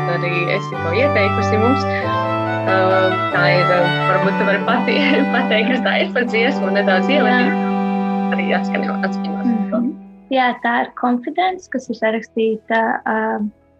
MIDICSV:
0, 0, Header, 1, 6, 480
1, 0, Start_track
1, 0, Key_signature, 1, "major"
1, 0, Tempo, 433213
1, 824, Time_signature, 3, 2, 24, 8
1, 4181, Tempo, 474308
1, 5621, Tempo, 537634
1, 6581, Tempo, 568720
1, 11637, End_track
2, 0, Start_track
2, 0, Title_t, "Recorder"
2, 0, Program_c, 0, 74
2, 0, Note_on_c, 0, 86, 69
2, 286, Note_off_c, 0, 86, 0
2, 338, Note_on_c, 0, 86, 82
2, 565, Note_off_c, 0, 86, 0
2, 584, Note_on_c, 0, 84, 73
2, 809, Note_off_c, 0, 84, 0
2, 815, Note_on_c, 0, 86, 74
2, 2209, Note_off_c, 0, 86, 0
2, 2256, Note_on_c, 0, 81, 78
2, 3391, Note_off_c, 0, 81, 0
2, 3687, Note_on_c, 0, 79, 83
2, 4184, Note_on_c, 0, 81, 85
2, 4199, Note_off_c, 0, 79, 0
2, 5106, Note_off_c, 0, 81, 0
2, 5112, Note_on_c, 0, 79, 75
2, 6304, Note_off_c, 0, 79, 0
2, 6575, Note_on_c, 0, 79, 73
2, 9407, Note_off_c, 0, 79, 0
2, 11637, End_track
3, 0, Start_track
3, 0, Title_t, "Viola"
3, 0, Program_c, 1, 41
3, 0, Note_on_c, 1, 69, 79
3, 586, Note_off_c, 1, 69, 0
3, 831, Note_on_c, 1, 71, 97
3, 1050, Note_off_c, 1, 71, 0
3, 1070, Note_on_c, 1, 74, 92
3, 1300, Note_off_c, 1, 74, 0
3, 1324, Note_on_c, 1, 76, 102
3, 1559, Note_on_c, 1, 74, 91
3, 1576, Note_off_c, 1, 76, 0
3, 1768, Note_off_c, 1, 74, 0
3, 1775, Note_on_c, 1, 76, 107
3, 2012, Note_off_c, 1, 76, 0
3, 2024, Note_on_c, 1, 74, 90
3, 2248, Note_off_c, 1, 74, 0
3, 2255, Note_on_c, 1, 72, 115
3, 2490, Note_off_c, 1, 72, 0
3, 2498, Note_on_c, 1, 76, 98
3, 2723, Note_off_c, 1, 76, 0
3, 2729, Note_on_c, 1, 78, 110
3, 2818, Note_off_c, 1, 78, 0
3, 2969, Note_on_c, 1, 76, 111
3, 3058, Note_off_c, 1, 76, 0
3, 3218, Note_on_c, 1, 78, 118
3, 3454, Note_on_c, 1, 76, 112
3, 3471, Note_off_c, 1, 78, 0
3, 3693, Note_off_c, 1, 76, 0
3, 3706, Note_on_c, 1, 74, 117
3, 3937, Note_off_c, 1, 74, 0
3, 3964, Note_on_c, 1, 76, 114
3, 4189, Note_off_c, 1, 76, 0
3, 4211, Note_on_c, 1, 78, 125
3, 4418, Note_off_c, 1, 78, 0
3, 4426, Note_on_c, 1, 76, 105
3, 4529, Note_off_c, 1, 76, 0
3, 4537, Note_on_c, 1, 74, 104
3, 4648, Note_on_c, 1, 71, 110
3, 4663, Note_off_c, 1, 74, 0
3, 5018, Note_on_c, 1, 69, 69
3, 5033, Note_off_c, 1, 71, 0
3, 5128, Note_off_c, 1, 69, 0
3, 5136, Note_on_c, 1, 71, 103
3, 6315, Note_off_c, 1, 71, 0
3, 6580, Note_on_c, 1, 67, 92
3, 9411, Note_off_c, 1, 67, 0
3, 11637, End_track
4, 0, Start_track
4, 0, Title_t, "Bassoon"
4, 0, Program_c, 2, 70
4, 0, Note_on_c, 2, 66, 72
4, 585, Note_off_c, 2, 66, 0
4, 825, Note_on_c, 2, 67, 72
4, 2260, Note_on_c, 2, 64, 76
4, 2277, Note_off_c, 2, 67, 0
4, 3674, Note_off_c, 2, 64, 0
4, 3680, Note_on_c, 2, 62, 82
4, 4139, Note_off_c, 2, 62, 0
4, 4183, Note_on_c, 2, 62, 82
4, 5100, Note_off_c, 2, 62, 0
4, 5113, Note_on_c, 2, 62, 76
4, 6305, Note_off_c, 2, 62, 0
4, 6581, Note_on_c, 2, 59, 74
4, 9412, Note_off_c, 2, 59, 0
4, 11637, End_track
5, 0, Start_track
5, 0, Title_t, "Lute"
5, 0, Program_c, 3, 24
5, 0, Note_on_c, 3, 50, 61
5, 0, Note_on_c, 3, 57, 58
5, 0, Note_on_c, 3, 62, 55
5, 0, Note_on_c, 3, 66, 52
5, 565, Note_off_c, 3, 50, 0
5, 780, Note_off_c, 3, 57, 0
5, 789, Note_off_c, 3, 62, 0
5, 796, Note_off_c, 3, 66, 0
5, 802, Note_on_c, 3, 59, 50
5, 820, Note_on_c, 3, 71, 50
5, 837, Note_on_c, 3, 43, 55
5, 2204, Note_off_c, 3, 59, 0
5, 2213, Note_off_c, 3, 71, 0
5, 2220, Note_off_c, 3, 43, 0
5, 2229, Note_on_c, 3, 60, 52
5, 2242, Note_on_c, 3, 64, 54
5, 2254, Note_on_c, 3, 69, 54
5, 2271, Note_on_c, 3, 45, 58
5, 3633, Note_off_c, 3, 60, 0
5, 3640, Note_off_c, 3, 64, 0
5, 3646, Note_off_c, 3, 69, 0
5, 3653, Note_off_c, 3, 45, 0
5, 3658, Note_on_c, 3, 57, 57
5, 3671, Note_on_c, 3, 62, 57
5, 3685, Note_on_c, 3, 67, 59
5, 3702, Note_on_c, 3, 50, 66
5, 4128, Note_off_c, 3, 57, 0
5, 4138, Note_off_c, 3, 62, 0
5, 4140, Note_off_c, 3, 50, 0
5, 4141, Note_on_c, 3, 57, 62
5, 4152, Note_on_c, 3, 62, 60
5, 4161, Note_off_c, 3, 67, 0
5, 4172, Note_on_c, 3, 69, 62
5, 4183, Note_on_c, 3, 50, 68
5, 4598, Note_off_c, 3, 50, 0
5, 4639, Note_on_c, 3, 54, 58
5, 5070, Note_off_c, 3, 57, 0
5, 5075, Note_off_c, 3, 62, 0
5, 5077, Note_off_c, 3, 54, 0
5, 5083, Note_on_c, 3, 59, 50
5, 5085, Note_off_c, 3, 69, 0
5, 5100, Note_on_c, 3, 62, 50
5, 5105, Note_on_c, 3, 67, 47
5, 5121, Note_on_c, 3, 55, 52
5, 6314, Note_off_c, 3, 55, 0
5, 6529, Note_off_c, 3, 59, 0
5, 6536, Note_off_c, 3, 62, 0
5, 6539, Note_off_c, 3, 67, 0
5, 6582, Note_on_c, 3, 43, 56
5, 6644, Note_on_c, 3, 55, 56
5, 6703, Note_on_c, 3, 59, 55
5, 6761, Note_on_c, 3, 62, 55
5, 6819, Note_on_c, 3, 67, 58
5, 6876, Note_off_c, 3, 67, 0
5, 6880, Note_on_c, 3, 74, 54
5, 9413, Note_off_c, 3, 43, 0
5, 9476, Note_off_c, 3, 55, 0
5, 9534, Note_off_c, 3, 59, 0
5, 9592, Note_off_c, 3, 62, 0
5, 9711, Note_off_c, 3, 74, 0
5, 11637, End_track
6, 0, Start_track
6, 0, Title_t, "Cello"
6, 0, Program_c, 4, 42
6, 0, Note_on_c, 4, 50, 76
6, 579, Note_off_c, 4, 50, 0
6, 828, Note_on_c, 4, 43, 74
6, 2216, Note_off_c, 4, 43, 0
6, 2262, Note_on_c, 4, 45, 76
6, 3665, Note_off_c, 4, 45, 0
6, 3698, Note_on_c, 4, 50, 84
6, 4149, Note_off_c, 4, 50, 0
6, 4187, Note_on_c, 4, 50, 81
6, 4640, Note_on_c, 4, 54, 73
6, 4655, Note_off_c, 4, 50, 0
6, 5118, Note_off_c, 4, 54, 0
6, 5122, Note_on_c, 4, 55, 67
6, 6326, Note_off_c, 4, 55, 0
6, 6578, Note_on_c, 4, 55, 77
6, 9409, Note_off_c, 4, 55, 0
6, 11637, End_track
0, 0, End_of_file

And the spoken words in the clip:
Tu arī esi to ieteikusi mums. Uh, Tā ir, varbūt tu vari pati, pateikt, kas tā ir par dziesmu nedaudz ievadīt un, un arī atskaņot. Mm -hmm. Jā, tā ir konfidence, kas ir sarakstīta, uh,